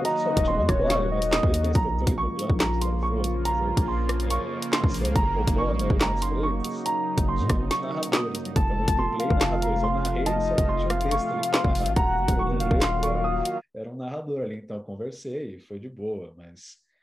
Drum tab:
HH |x--x--x-x--xx-xx|x--x--x-x-x---x-|x--x--xxx--xx-ox|x--x--x-x-x---x-|
CP |------------x---|--------x-------|------------x---|--------x-------|
SD |------r-o---o---|--------o-------|------r-----o---|--------o-------|
BD |---o--o------o--|o--o---o--------|---o---------o--|o--o---o--------|

HH |x--x--x-x--xx-xx|x--x--x-x-x---x-|x--x--xxx--xx-ox|x--x--x-x-x---x-|
CP |------------x---|--------x-------|------------x---|--------x-------|
SD |------r-o---o---|--------o-------|------r-----o---|--------o-------|
BD |---o--o---------|o--o---o--------|---o---------o--|o--o---o--------|